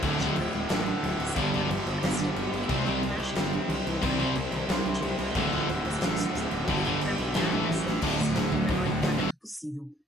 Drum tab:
CC |xxxxxxxx|xxxxxxxx|xxxxxxxx|xxxxxxxx|
HH |--------|--------|--------|--------|
SD |----o---|----o---|----o---|----o---|
BD |o-------|o-------|o-------|o-------|

CC |xxxxxxxx|xxxxxx--|x-------|
HH |--------|--------|--o-o-o-|
SD |----o---|----o-oo|--o---o-|
BD |o-------|o-------|o--oo---|